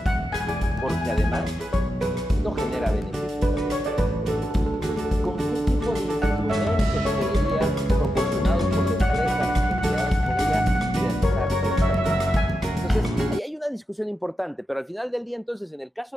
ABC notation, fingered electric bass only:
X:1
M:4/4
L:1/8
Q:"Swing 16ths" 1/4=108
K:Dlyd
V:1 name="Fingered electric bass" clef=bass
E,,, E,,,2 E,,3 B,,,2 | D,, D,,2 D,3 A,,,2 | D,, D,,2 D,3 G,,2 | C,,2 C,, C,,2 B,,, F,,2 |
B,,,2 B,,, B,,,2 G,,, B,,,2 | F,,,2 F,,, F,,,2 E,,, ^A,,,2 |]